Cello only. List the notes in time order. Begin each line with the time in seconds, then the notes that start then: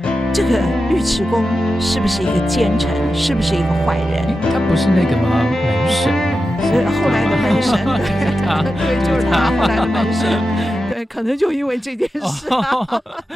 0.05 G3
0.61 B3
0.90 A3
1.98 G3
2.28 F3
2.81 D3
3.08 E3
4.17 F3
4.37 A3
4.44 G3
4.99 B3
5.26 B3
5.52 C4
6.07 D4
6.35 F3
6.61 G3
6.87 D4
7.43 C4
7.70 G3
8.53 F3
8.82 G3
9.38 B3
9.65 A3
10.74 G3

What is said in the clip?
这个尉迟恭。是不是一个奸臣？是不是一个坏人？他不是那个吗？门神吗？呃，后来的门神， 对，就是他， 对，就是他，后来的门神，对，可能就因为这件事，啊，